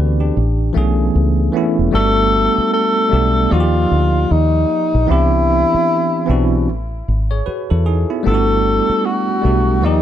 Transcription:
Already playing: fingered electric bass D2, tine electric piano E3 B3 C4 D4 F#4 G4 A4 B4 D5
0.20 tine electric piano D4 G4
0.37 fingered electric bass A1
0.73 fingered electric bass B1, tine electric piano E3 A3 B3 C#4
0.78 tine electric piano G#4
1.15 fingered electric bass C#2
1.52 tine electric piano E3 A3 B3 C#4
1.57 tine electric piano E4
1.79 fingered electric bass E1
1.91 fingered electric bass G1, tine electric piano G3 A3 B3 D4, tenor saxophone A4
1.96 tine electric piano F#4
2.58 muted fingered electric bass stroke
2.73 tenor saxophone A4
3.09 fingered electric bass B1, tine electric piano G3 A3 B3 D4
3.14 tine electric piano G4
3.49 fingered electric bass D#2, tine electric piano F3 A#3 D#4 D5, tenor saxophone F4
3.54 tine electric piano F#4
3.60 tine electric piano G4
3.91 fingered electric bass D2
4.31 fingered electric bass D#2, tenor saxophone D#4
4.95 fingered electric bass A#1
5.07 fingered electric bass C2, tine electric piano E3 B3 C4 D4, tenor saxophone E4
5.12 tine electric piano G4
5.74 muted fingered electric bass stroke
6.26 fingered electric bass B1, tine electric piano E3 B3 C4 D4
6.31 tine electric piano F#4
6.69 fingered electric bass A1
7.08 fingered electric bass G#1
7.31 tine electric piano G#4 C#5
7.46 tine electric piano F#4 B4, muted fingered electric bass stroke
7.70 fingered electric bass E2, tine electric piano E4 A4
7.86 tine electric piano D#4 G#4
8.10 tine electric piano B3 E4
8.23 fingered electric bass G1, tine electric piano G3 A3 B3 D4, tenor saxophone A4
8.27 tine electric piano F4
8.34 tine electric piano F#4
8.89 muted fingered electric bass stroke
9.05 tenor saxophone F#4
9.42 fingered electric bass B1, tine electric piano G3 A3 B3 D4
9.46 tine electric piano F#4
9.81 fingered electric bass D#2, tine electric piano F3 A#3 D#4 D5, tenor saxophone D#4
9.86 tine electric piano G4

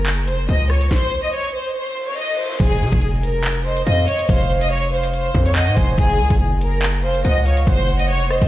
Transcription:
Already playing: 808-style bass F#1, violin section A#4
0.06 clap, closed hi-hat
0.27 808-style bass F1, violin section C5, closed hi-hat
0.39 808-style bass F#1
0.49 808-style bass C#2, violin section D#5
0.70 violin section C#5, cross-stick
0.81 closed hi-hat
0.91 violin section C5, kick, snare
1.23 violin section D#5
1.33 violin section C#5
1.54 violin section C5
1.75 violin section C5, reverse cymbal
2.08 violin section C#5
2.18 violin section D#5
2.39 violin section C5
2.60 808-style bass F1, violin section G#4, kick, closed hi-hat, crash
2.81 808-style bass C3
2.92 808-style bass F1, kick, closed hi-hat
3.23 violin section A#4, closed hi-hat
3.44 clap
3.66 violin section C5, soft synth lead D#5
3.77 closed hi-hat
3.87 808-style bass F2, violin section D#5, soft synth lead F5, closed hi-hat
4.08 violin section C#5, soft synth lead D#5, closed hi-hat
4.19 closed hi-hat
4.29 808-style bass F1, violin section C5, soft synth lead F5, kick, closed hi-hat
4.61 violin section D#5, closed hi-hat
4.71 violin section C#5
4.92 violin section C5, soft synth lead F5
5.04 closed hi-hat
5.13 violin section C5, closed hi-hat
5.35 808-style bass F2, kick
5.46 violin section C#5, closed hi-hat
5.56 violin section D#5, soft synth lead F#5, clap
5.67 808-style bass G#2, closed hi-hat
5.77 808-style bass F1, violin section C5, soft synth lead G#5, kick, closed hi-hat
5.98 808-style bass F#1, violin section G#4, kick, closed hi-hat
6.19 808-style bass C#2
6.30 808-style bass F#1, kick, closed hi-hat
6.61 violin section A#4, closed hi-hat
6.82 clap
7.03 808-style bass F1, violin section C5, soft synth lead F5
7.15 808-style bass F#1, closed hi-hat
7.25 808-style bass C#2, violin section D#5, soft synth lead F#5, closed hi-hat
7.45 violin section C#5, soft synth lead F5, closed hi-hat
7.57 closed hi-hat
7.67 808-style bass F#1, violin section C5, soft synth lead F#5, kick, closed hi-hat
7.99 violin section D#5, closed hi-hat
8.09 808-style bass F1, violin section C#5
8.30 violin section C5, soft synth lead D#5, cross-stick
8.42 808-style bass F#1, kick, closed hi-hat

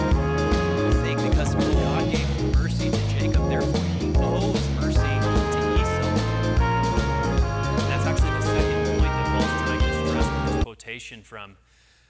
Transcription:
Already playing: horn section A#4
0.04 tine electric piano G3 D#4 F4 C5
0.11 fingered electric bass D#2, tine electric piano D#3, tonewheel organ F3 C#4 D#4 G#4, horn section C#4 F4 G#4, kick, closed hi-hat
0.37 tine electric piano G#3 D#4 F4 C#5, closed hi-hat
0.43 tine electric piano G#3 D#4 F4 A#4
0.51 fingered electric bass F2, kick, snare, closed hi-hat
0.77 fingered electric bass G#2, tine electric piano G#3 D#4 F4 C#5, closed hi-hat
0.84 tine electric piano G#3 D#4 F4 C5
0.92 fingered electric bass A#2, kick, closed hi-hat
1.17 tine electric piano G#3 D#4 F4 C#5 G#5, snare, closed hi-hat
1.24 tine electric piano G#3 D#4 F4 C5
1.32 fingered electric bass D2, tine electric piano F5, kick, snare
1.46 mid tom
1.57 tine electric piano G#3 D#4 F4 C#5, snare
1.65 tine electric piano G#3 D#4 F4 G#4
1.73 fingered electric bass D#2, tine electric piano D#3, tonewheel organ F3 G#3 C#4, kick, crash
1.98 fingered electric bass A#1, tine electric piano G#3 D#4 F4 C#5, closed hi-hat
2.14 fingered electric bass C#2, snare, closed hi-hat
2.38 fingered electric bass C2, tine electric piano G#3 D#4 F4 G#4, closed hi-hat
2.54 fingered electric bass A#1, kick, closed hi-hat
2.79 tine electric piano G#3 D#4 F4 C#5, snare, closed hi-hat
2.93 fingered electric bass G#1, snare, closed hi-hat
3.20 tine electric piano G#3 D#4 F4 C#5, closed hi-hat
3.34 fingered electric bass D#2, tine electric piano D#3, tonewheel organ F3 G#3 C#4, kick, closed hi-hat
3.60 fingered electric bass C#2, tine electric piano G#3 D#4 F4 C#5, snare, closed hi-hat
3.74 fingered electric bass F2, snare, closed hi-hat
4.00 fingered electric bass D#2, tine electric piano G#3 D#4 F4 G4, closed hi-hat
4.14 fingered electric bass A#1, tonewheel organ F3 G#3 C#4, kick, closed hi-hat
4.40 tine electric piano G#3 D#4 F4 C#5, snare, closed hi-hat
4.54 fingered electric bass C#2, snare, closed hi-hat
4.81 tine electric piano G#3 D#4 F4 D#5, closed hi-hat
4.95 fingered electric bass G#1, tine electric piano G#2, tonewheel organ G#3 C4 D#4 G#4, horn section C4 D#4 G4, kick, closed hi-hat
5.21 tine electric piano G#3 D#4 G4 C5, horn section C4 D#4 G#4, snare, closed hi-hat
5.29 tine electric piano G#3 D#4 G4 D#5
5.35 fingered electric bass D#2, kick, snare, closed hi-hat
5.61 tine electric piano G#3 D#4 G4 D#5, closed hi-hat
5.69 tine electric piano G#3 D#4 G4 C5
5.75 fingered electric bass F1, tonewheel organ F3 C4 D#4 A4, horn section C4 D#4 A4, kick, closed hi-hat
6.02 tine electric piano A3 D#4 F4 C5, snare, closed hi-hat
6.10 tine electric piano A3 D#4 F4 C5
6.16 fingered electric bass A1, horn section D#4 A4 C5, snare, closed hi-hat
6.42 tine electric piano A3 D#4 F4 C5, closed hi-hat
6.56 fingered electric bass A#1, tine electric piano A#2, tonewheel organ F3 A#3 C#4 G#4, horn section C#4 F4 A#4, kick, closed hi-hat
6.82 tine electric piano G#3 C#4 F4 A#4, snare, closed hi-hat
6.90 tine electric piano G#3 C#4 F4 C#5, horn section C#4 F4 A#4
6.97 fingered electric bass C#2, kick, snare, closed hi-hat
7.23 fingered electric bass A#1, tine electric piano G#3 C#4 F4 A#4, horn section G#4, closed hi-hat
7.30 tine electric piano G#3 C#4 F4 C5
7.37 fingered electric bass G#1, tine electric piano G#2, tonewheel organ E3 G#3 C#4 G#4, horn section G#3 C#4 F4, kick, closed hi-hat
7.42 tonewheel organ F3
7.63 fingered electric bass C#2, tine electric piano G#3 C#4 F4 C#5, closed hi-hat
7.71 tine electric piano G#3 C#4 F4 D#5
7.78 fingered electric bass G1, snare, closed hi-hat
8.04 tine electric piano G#3 C#4 F4 D#5, closed hi-hat
8.18 fingered electric bass G#1, tine electric piano G#2, tonewheel organ D#3 G#3 C4 F#4, horn section C4 D#4 G4, kick, closed hi-hat
8.23 tonewheel organ G5
8.44 tine electric piano G#3 D#4 G4 C5, horn section C4 D#4 G#4, snare, closed hi-hat
8.52 tine electric piano G#3 D#4 G4 C5
8.59 fingered electric bass D#2, kick, snare, closed hi-hat
8.85 tine electric piano G#3 D#4 G4 C5, closed hi-hat
8.92 tine electric piano G#3 D#4 G4 A#4
8.99 fingered electric bass C2, horn section D#4 G4 A#4, kick, closed hi-hat
9.25 fingered electric bass C#2, tine electric piano G#3 D#4 G4 A#4, closed hi-hat
9.32 tine electric piano G#3 D#4 G4 C5
9.40 fingered electric bass D#2, horn section D#4 G4 C5, snare, closed hi-hat
9.65 tine electric piano G#3 D#4 G4 C5, closed hi-hat
9.79 fingered electric bass D#2, tonewheel organ D#3 A#3 C#4 F4, tine electric piano D#3, horn section G4 C5, kick, closed hi-hat
9.85 tonewheel organ G4
10.05 tine electric piano A#3 D#4 G4 C#5, snare, closed hi-hat
10.12 tine electric piano A#3 D#4 G4 C#5, horn section C#4 G4 A#4
10.20 fingered electric bass C#2, kick, snare, closed hi-hat
10.46 tine electric piano A#3 D#4 G4 C5, horn section G#4, closed hi-hat
10.53 tine electric piano A#3 D#4 G4 C#5
10.61 horn section G4

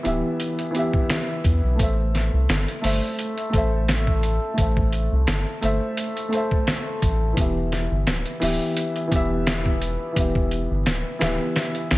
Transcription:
Already playing: upright piano E3 B3 G4 E5
0.03 sub bass D1, upright piano E3 B3 G4 E5, closed hi-hat
0.40 closed hi-hat
0.59 closed hi-hat
0.71 upright piano E3 B3, closed hi-hat
0.76 upright piano G4 E5
0.93 kick
1.10 snare, closed hi-hat
1.44 sub bass E2, kick, closed hi-hat
1.63 sub bass B1
1.75 upright piano A3 A4
1.79 sub bass A1, upright piano C5 E5, kick, closed hi-hat
2.15 snare, closed hi-hat
2.33 sub bass C2
2.49 sub bass G1, snare, closed hi-hat
2.68 closed hi-hat
2.81 sub bass G1, upright piano A3 A4 C5, open hi-hat
2.86 upright piano E5
3.19 closed hi-hat
3.38 closed hi-hat
3.50 sub bass A1, upright piano A3 A4, kick, closed hi-hat
3.55 upright piano C5 E5
3.88 snare, closed hi-hat
4.07 kick
4.23 closed hi-hat
4.54 upright piano A3 A4
4.58 sub bass A1, upright piano C5, kick, closed hi-hat
4.62 upright piano E5
4.77 kick
4.93 closed hi-hat
5.12 sub bass C2
5.27 sub bass G1, snare, closed hi-hat
5.61 sub bass G1, upright piano A3 A4 C5 E5, closed hi-hat
5.97 closed hi-hat
6.17 closed hi-hat
6.28 upright piano A3 A4
6.33 upright piano C5 E5, closed hi-hat
6.51 kick
6.67 snare, closed hi-hat
7.02 sub bass A1, kick, closed hi-hat
7.33 upright piano E3 B3
7.37 sub bass E1, upright piano G4 E5, kick, closed hi-hat
7.72 snare, closed hi-hat
7.91 sub bass G1
8.07 sub bass D1, snare, closed hi-hat
8.26 closed hi-hat
8.40 sub bass D1, upright piano E3 B3 G4 E5, open hi-hat
8.77 closed hi-hat
8.96 closed hi-hat
9.07 upright piano E3 B3
9.12 sub bass E1, upright piano G4 E5, kick, closed hi-hat
9.47 snare, closed hi-hat
9.65 kick
9.82 closed hi-hat
10.12 upright piano E3 B3
10.16 sub bass E1, upright piano G4 E5, kick, closed hi-hat
10.35 kick
10.51 closed hi-hat
10.70 sub bass G1
10.86 sub bass D1, snare, closed hi-hat
11.19 sub bass D1, upright piano E3 B3 G4, snare, closed hi-hat
11.23 upright piano E5
11.56 snare, closed hi-hat
11.75 closed hi-hat
11.91 sub bass B1, snare, closed hi-hat

